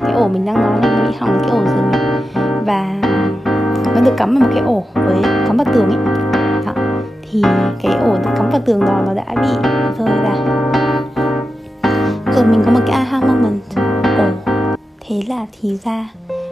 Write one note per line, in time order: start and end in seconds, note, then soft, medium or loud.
0.00 0.21 A#2 medium
0.00 0.22 C4 medium
0.00 0.22 D4 medium
0.00 0.22 F4 medium
0.00 0.22 G#4 medium
0.55 0.77 A#2 medium
0.55 0.77 C4 medium
0.55 0.77 D4 medium
0.55 0.77 F4 medium
0.55 0.77 G#4 medium
0.83 1.04 C3 medium
0.83 1.04 A#3 medium
0.83 1.04 D4 medium
0.83 1.04 D#4 medium
0.83 1.04 G4 loud
1.25 1.62 C3 medium
1.25 1.62 A#3 medium
1.25 1.62 D4 medium
1.25 1.63 D#4 medium
1.25 1.63 G4 medium
1.65 1.91 C3 medium
1.65 1.91 A#3 medium
1.65 1.91 D4 medium
1.65 1.91 D#4 medium
1.65 1.91 G4 medium
1.93 2.14 C3 medium
1.93 2.14 A#3 medium
1.93 2.14 D4 medium
1.93 2.14 D#4 medium
1.93 2.14 G4 loud
2.35 2.55 C3 medium
2.35 2.55 A#3 medium
2.35 2.56 D4 medium
2.35 2.56 D#4 medium
2.35 2.56 G4 medium
3.03 3.24 G#2 loud
3.03 3.24 A#3 medium
3.03 3.24 C4 medium
3.03 3.24 D#4 medium
3.03 3.25 G4 loud
3.45 3.82 G#2 medium
3.45 3.83 A#3 medium
3.45 3.83 C4 medium
3.45 3.83 D#4 medium
3.45 3.83 G4 medium
3.85 4.11 G#2 medium
3.85 4.11 A#3 medium
3.85 4.11 C4 medium
3.85 4.11 D#4 medium
3.85 4.11 G4 medium
4.40 4.62 G#2 medium
4.40 4.62 A#3 medium
4.40 4.62 C4 medium
4.40 4.62 D#4 medium
4.40 4.62 G4 medium
4.95 5.17 G#2 medium
4.95 5.17 A#3 medium
4.95 5.17 C4 medium
4.95 5.17 D#4 medium
4.95 5.17 G4 medium
5.23 5.44 G#2 medium
5.23 5.45 A#3 medium
5.23 5.45 C4 medium
5.23 5.45 D#4 medium
5.23 5.45 G4 loud
5.66 6.03 G#2 medium
5.66 6.03 A#3 medium
5.66 6.03 C4 medium
5.66 6.03 D#4 medium
5.66 6.03 G4 medium
6.06 6.31 G#2 medium
6.06 6.31 A#3 medium
6.06 6.31 C4 medium
6.06 6.31 D#4 medium
6.06 6.31 G4 medium
6.33 6.54 G#2 loud
6.33 6.55 A#3 medium
6.33 6.55 C4 medium
6.33 6.55 D#4 medium
6.33 6.55 G4 loud
6.76 6.96 G#2 medium
6.76 6.96 A#3 medium
6.76 6.96 C4 medium
6.76 6.96 D#4 medium
6.76 6.96 G4 medium
7.43 7.65 A#2 loud
7.43 7.65 C4 medium
7.43 7.65 D4 medium
7.43 7.65 F4 medium
7.43 7.65 G#4 loud
7.86 8.23 A#2 medium
7.86 8.23 C4 medium
7.86 8.23 D4 medium
7.86 8.23 F4 medium
7.86 8.23 G#4 medium
8.26 8.51 A#2 medium
8.26 8.51 C4 medium
8.26 8.52 D4 medium
8.26 8.52 F4 medium
8.26 8.52 G#4 medium
8.81 9.02 A#2 medium
8.81 9.02 C4 medium
8.81 9.02 D4 medium
8.81 9.02 F4 medium
8.81 9.03 G#4 medium
9.36 9.57 A#2 medium
9.36 9.57 C4 medium
9.36 9.57 D4 medium
9.36 9.58 F4 medium
9.36 9.58 G#4 medium
9.63 9.85 C3 loud
9.63 9.85 A#3 medium
9.63 9.85 D4 medium
9.63 9.85 D#4 medium
9.63 9.85 G4 loud
10.06 10.43 C3 medium
10.06 10.43 A#3 medium
10.06 10.43 D4 medium
10.06 10.43 D#4 medium
10.06 10.43 G4 medium
10.46 10.72 C3 medium
10.46 10.72 A#3 medium
10.46 10.72 D4 medium
10.46 10.72 D#4 medium
10.46 10.72 G4 medium
10.73 10.95 C3 loud
10.73 10.95 A#3 medium
10.73 10.95 D4 medium
10.73 10.95 D#4 medium
10.73 10.95 G4 loud
11.16 11.36 C3 medium
11.16 11.36 A#3 medium
11.16 11.36 D4 medium
11.16 11.36 D#4 medium
11.16 11.36 G4 medium
11.83 12.05 G#2 loud
11.83 12.05 A#3 medium
11.83 12.05 C4 medium
11.83 12.05 D#4 medium
11.83 12.05 G4 loud
12.26 12.63 G#2 medium
12.26 12.63 A#3 medium
12.26 12.63 C4 medium
12.26 12.63 D#4 medium
12.26 12.64 G4 medium
12.66 12.92 G#2 medium
12.66 12.92 A#3 medium
12.66 12.92 C4 medium
12.66 12.92 D#4 medium
12.66 12.92 G4 medium
13.21 13.43 G#2 medium
13.21 13.43 A#3 medium
13.21 13.43 C4 medium
13.21 13.43 D#4 medium
13.21 13.43 G4 medium
13.76 13.98 G#2 medium
13.76 13.98 A#3 medium
13.76 13.98 C4 medium
13.76 13.98 D#4 medium
13.76 13.98 G4 medium
14.04 14.25 G#2 loud
14.04 14.25 A#3 medium
14.04 14.25 C4 medium
14.04 14.25 D#4 medium
14.04 14.25 G4 loud
14.46 14.76 G#2 medium
14.46 14.76 A#3 medium
14.46 14.76 C4 medium
14.46 14.76 D#4 medium
14.46 14.76 G4 medium